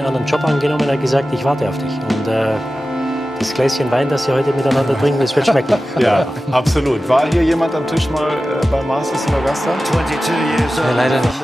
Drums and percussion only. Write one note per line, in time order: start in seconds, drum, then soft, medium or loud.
0.47 snare medium
0.80 snare loud
2.10 snare loud
3.41 snare loud
4.71 snare loud
5.69 snare medium
6.01 snare loud
6.66 kick loud
6.66 snare soft
6.66 closed hi-hat medium
6.86 closed hi-hat medium
7.19 closed hi-hat soft
7.32 kick medium
7.32 snare soft
7.32 closed hi-hat medium
7.51 closed hi-hat medium
7.97 kick medium
7.97 snare medium
7.97 closed hi-hat medium
8.16 closed hi-hat medium
8.30 cross-stick soft
8.62 kick loud
8.62 snare medium
8.62 closed hi-hat medium
9.15 closed hi-hat soft
9.28 kick loud
9.28 snare medium
9.28 closed hi-hat medium
9.47 cross-stick soft
9.47 closed hi-hat medium
9.80 closed hi-hat soft
9.93 kick medium
9.93 snare medium
9.93 closed hi-hat medium
10.12 closed hi-hat medium
10.58 kick medium
10.58 snare medium
10.58 closed hi-hat medium
10.78 closed hi-hat medium
11.23 kick medium
11.23 snare medium
11.23 closed hi-hat medium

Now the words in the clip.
anderen Job angenommen, hat gesagt, ich warte auf dich. Und äh, ja das Gläschen Wein, das Sie heute miteinander trinken, das wird schmecken. Ja, absolut. War hier jemand am Tisch mal äh, bei Masters in Augusta? 22 years old. Ja, leider nicht.